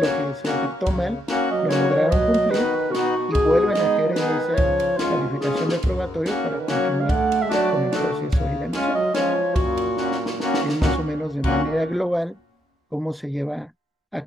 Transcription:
Already playing: clarinet C#5
0.02 accordion A#3 C#4 F#4, snare, ride
0.45 accordion A#3 C#4 F#4, snare, ride
0.86 accordion C#3, kick, ride
1.28 accordion A#3 C#4 F#4, snare, ride
1.51 euphonium F#3, clarinet D#5
1.68 accordion A#3 C#4, clarinet C#5, snare, ride
1.73 euphonium F#3, accordion F#4
1.90 clarinet C#5
1.95 euphonium F3
2.10 accordion B2, euphonium F#3, clarinet D#5, kick, ride
2.34 ride
2.50 euphonium D#3, accordion B3 D#4, clarinet B4, snare, ride
2.55 accordion F#4
2.90 euphonium B2, clarinet F#4
2.94 accordion B3 D#4 F#4, snare, ride
3.32 euphonium B2, clarinet G#4, kick, ride
3.36 accordion G#2
3.72 euphonium G#3, clarinet D#5, snare, ride
3.78 accordion B3 D#4 G#4
4.05 euphonium F3 F#3, clarinet D#5
4.12 euphonium D#3, clarinet B4, snare, ride
4.18 accordion B3 D#4 G#4
4.54 accordion C#3, euphonium F3, clarinet C#5, ride
4.58 kick
4.80 ride
4.97 euphonium G#2, accordion G#3 C#4 F4, clarinet F4, snare, ride
5.30 euphonium A#2, clarinet F#4
5.40 euphonium C#3, accordion G#3 C#4 F4, clarinet G#4, snare
5.55 snare
5.64 euphonium B2, clarinet G#4
5.69 snare
5.83 accordion F#2, kick, ride
6.26 accordion A#3 C#4 F#4, snare, ride
6.48 euphonium C#3, clarinet A#4
6.59 euphonium D#3, clarinet B4
6.68 euphonium F#3, accordion A#3 C#4 F#4, clarinet C#5, snare, ride
7.01 euphonium G#3, clarinet F5
7.08 accordion D3, euphonium A3, clarinet F#5, kick, ride
7.32 ride
7.42 euphonium G#3, clarinet E5
7.49 euphonium F#3, accordion A3 D4 F#4, snare, ride
7.54 clarinet D5
7.92 accordion A3 D4 F#4, snare, ride
7.96 euphonium D3, clarinet A4
8.32 accordion C#3, kick, ride
8.73 accordion G#3 C#4 F4, snare, ride
8.95 euphonium F#3, clarinet D#5
9.14 euphonium F3, accordion G#3 C#4 F4, clarinet C#5, snare, ride
9.55 accordion F#2, euphonium A#2, clarinet F#4, kick, ride
9.77 ride
9.97 accordion A#3 C#4 F#4, snare
10.12 snare
10.26 snare
10.40 accordion A#3 C#4 F#4, snare
10.54 snare
10.69 snare
10.82 euphonium A#2, accordion A#3 C#4 F#4, clarinet F#4, kick, snare
11.44 euphonium A#2, accordion A#3 C#4 F#4, clarinet F#4, kick, crash

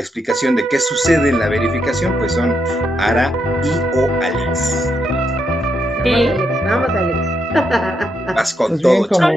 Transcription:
0.30 tonewheel organ B4
1.04 fingered electric bass E1, grand piano E3 B3 E4 G4 E5, tonewheel organ E5
1.33 tonewheel organ D5
1.41 fingered electric bass G1, grand piano B3 E4 G4 E5
1.54 fingered electric bass F#1, tonewheel organ D5
1.67 grand piano B3 E4 G4 E5
1.82 tonewheel organ B4
1.93 fingered electric bass G1
2.05 fingered electric bass B1, grand piano B3 E4 G4 E5, tonewheel organ B4
2.31 fingered electric bass E2
2.43 grand piano B3 E4 G4 E5
2.69 grand piano B3 E4 G4 E5
2.81 fingered electric bass E1, tonewheel organ G4
3.06 fingered electric bass E1, grand piano E3 B3 E4 G4 E5, tonewheel organ A4
3.34 tonewheel organ B4
3.44 fingered electric bass G1, grand piano B3 E4 G4 E5
3.56 fingered electric bass F#1
3.71 grand piano B3 E4 G4 E5
3.95 fingered electric bass G1
4.08 grand piano B3 E4 G4 E5
4.34 fingered electric bass B1, tonewheel organ B4
4.46 fingered electric bass E2, grand piano B3 E4 G4 E5
4.59 fingered electric bass D2
4.71 grand piano B3 E4 G4 E5
4.84 fingered electric bass C#2
5.05 grand piano E4, tonewheel organ D#5
5.09 fingered electric bass C2, grand piano C3 C4 G4 E5, tonewheel organ E5
5.39 tonewheel organ D5
5.47 fingered electric bass E2, grand piano C4 E4 G4 E5
5.61 fingered electric bass B1, tonewheel organ D5
5.73 grand piano C4 E4 G4 E5
5.99 fingered electric bass C2
6.11 fingered electric bass G1, grand piano C4 E4 G4 E5, tonewheel organ C5
6.36 fingered electric bass C3, tonewheel organ D5
6.49 grand piano C4 E4 G4 E5
6.62 fingered electric bass F#2
6.75 grand piano C4 E4 G4 E5
6.87 fingered electric bass F2, tonewheel organ E5
7.13 fingered electric bass E2, grand piano E3 B3 E4 G4 E5
7.50 fingered electric bass G2, grand piano B3 E4 G4 E5
7.64 fingered electric bass E2
7.75 grand piano B3 E4 G4 E5
8.02 fingered electric bass F#2
8.14 fingered electric bass B1, grand piano B3 E4 G4 E5
8.39 fingered electric bass E3
8.52 grand piano B3 E4 G4 E5
8.65 fingered electric bass E2
8.76 grand piano B3 E4 G4 E5
8.91 fingered electric bass G2
9.04 fingered electric bass F#2

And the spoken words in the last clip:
explicación de qué sucede en la verificación, pues son Ara y o Alex. Vamos, Alex, vamos, Alex. Vas con pues todo. Son